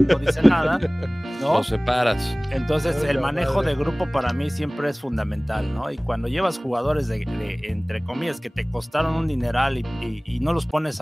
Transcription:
Already playing: fingered electric bass A#1
0.00 tenor saxophone D4
0.20 tonewheel organ A#2
0.38 tonewheel organ F3 A#3 D4, clean electric guitar A#3 D4 F4 A#4
0.64 tonewheel organ A#2
0.82 fingered electric bass F2, tenor saxophone F4, cajon bass, cajon slap
1.06 tonewheel organ A#2
1.24 tonewheel organ F3 A#3 D4, clean electric guitar A#3 D4 F4 A#4
1.50 tonewheel organ A#2, cajon slap
1.68 fingered electric bass A#1, tenor saxophone G4
1.92 tonewheel organ A#2
2.10 fingered electric bass A#1, tonewheel organ F3 A#3 D4, clean electric guitar A#3 D4 F4 A#4
2.34 fingered electric bass G1, tonewheel organ A#2
2.54 fingered electric bass A1, tenor saxophone F4, cajon bass, cajon slap
2.78 tonewheel organ A#2
2.96 tonewheel organ F3 A#3 D4, clean electric guitar A#3 D4 F4 A#4
3.22 muted clean electric guitar stroke, cajon slap
3.40 fingered electric bass A#1, tenor saxophone A#3, cajon slap
3.64 tonewheel organ A#2
3.82 tonewheel organ F3 A#3 D4, clean electric guitar A#3 D4 F4 A#4, cajon slap
4.06 tonewheel organ A#2
4.26 fingered electric bass F2, cajon bass, cajon slap
4.49 tonewheel organ A#2
4.68 tonewheel organ F3 A#3 D4, clean electric guitar A#3 D4 F4 A#4, cajon slap
4.93 tonewheel organ A#2, cajon slap
5.11 fingered electric bass D2, cajon slap
5.36 tonewheel organ A#2
5.55 fingered electric bass C2, tonewheel organ F3 A#3 D4, clean electric guitar A#3 D4 F4 A#4
5.78 cajon slap
5.98 fingered electric bass A#1, cajon bass, cajon slap
6.22 tonewheel organ A#2
6.40 tonewheel organ F3 A#3 D4, clean electric guitar A#3 D4 F4 A#4, cajon slap
6.66 tonewheel organ A#2, muted clean electric guitar stroke, cajon slap
6.83 fingered electric bass A#1, cajon slap
7.08 tonewheel organ A#2
7.26 tonewheel organ F3 A#3 D4, clean electric guitar A#3 D4 F4 A#4, cajon slap
7.51 tonewheel organ A#2, cajon slap
7.69 fingered electric bass F2, cajon bass, cajon slap
7.96 tonewheel organ A#2
8.13 tonewheel organ F3 A#3 D4, clean electric guitar A#3 D4 F4 A#4, cajon slap
8.36 tonewheel organ A#2, cajon slap
8.54 fingered electric bass A#1, cajon slap
8.80 tonewheel organ A#2
8.98 fingered electric bass A#1, tonewheel organ F3 A#3 D4, clean electric guitar A#3 D4 F4 A#4, cajon slap
9.22 fingered electric bass G1, tonewheel organ A#2, cajon slap
9.40 fingered electric bass A1, cajon bass, cajon slap
9.67 tonewheel organ A#2
9.84 tonewheel organ F3 A#3 D4, clean electric guitar A#3 D4 F4 A#4, cajon slap
10.09 muted clean electric guitar stroke, cajon slap
10.27 fingered electric bass A#1, cajon slap
10.52 tonewheel organ A#2

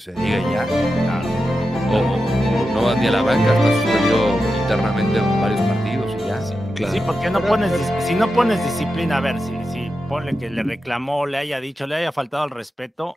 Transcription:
0.16 double bass section F1, cello section F2, harpsichord F2, viola section A3, cello A3, violin section A4 A5
0.30 cello A#3, violin section A#4 A#5
0.42 viola section A3, cello C4, violin section C5 C6
0.69 double bass section F1, cello section F2, harpsichord F2 A3 C4 F4, viola section A3, cello D4, violin section D5 D6
0.82 cello C4, violin section C5 C6
0.94 viola section A3, cello A3, violin section A4 A5
1.08 cello G3, violin section G4 G5
1.21 double bass section F1, cello section F2, harpsichord F2 A3 C4 F4, viola section A3, cello A3, violin section A4 A5
1.35 cello A#3, violin section A#4 A#5
1.48 viola section A3, cello C4, violin section C5 C6
1.61 cello A3, violin section A4 A5
1.74 double bass section C2, cello section C3, harpsichord C3, viola section E3, cello G3, violin section G4 G5
1.87 cello A3, violin section A4 A5
2.00 viola section E3, cello A#3, violin section A#4 A#5
2.13 cello A3, violin section A4 A5
2.26 double bass section C2, harpsichord C3 C4 E4, cello section C3, viola section E3, cello G3, violin section G4 G5
2.40 cello A3, violin section A4 A5
2.52 viola section E3, cello A#3, violin section A#4 A#5
2.66 cello A3, violin section A4 A5
2.78 double bass section C2, cello section C3, harpsichord C3 C4 E4, viola section E3, cello G3, violin section G4 G5
2.92 cello A3, violin section A4 A5
3.05 viola section E3, cello A#3, violin section A#4 A#5
3.19 cello C4, violin section C5 C6
3.31 double bass section A1, cello section A2, harpsichord A2 C4 F4, viola section F3, cello A3, violin section A4 A5
3.45 cello C4, violin section C5 C6
3.58 cello D4, violin section D5 D6
3.85 double bass section A#1, cello section A#2, harpsichord A#2 A#3 F4, viola section G3, cello E4, violin section E5 E6
3.98 cello D4, violin section D5 D6
4.12 viola section A3, cello C4, violin section C5 C6
4.26 cello A#3, violin section A#4 A#5
4.39 double bass section C2, cello section C3, harpsichord C3 A#3 E4, cello A3, viola section A#3, violin section A4 A5
4.67 cello G3, violin section G4 G5
4.96 double bass section F1, cello section F2, harpsichord F2, cello G3, viola section A3, violin section G4 G5
5.56 double bass section A1, cello section A2, harpsichord A2 A3 C4 F4, cello F3, viola section A3, violin section F4 F5
6.18 double bass section G1, cello section G2, harpsichord G2 A3 C4 F4
6.82 double bass section F1, cello section F2, cello F3, harpsichord F3, viola section A3, violin section F4 F5
6.90 harpsichord A3
6.97 harpsichord C4
7.05 harpsichord F4
7.11 harpsichord C5

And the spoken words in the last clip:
se diga ya. Claro. O, no van ni a la banca, está suspendido internamente varios partidos y ya. Sí, claro. porque no pones, si no pones disciplina, a ver, si, si ponle que le reclamó, le haya dicho, le haya faltado el respeto,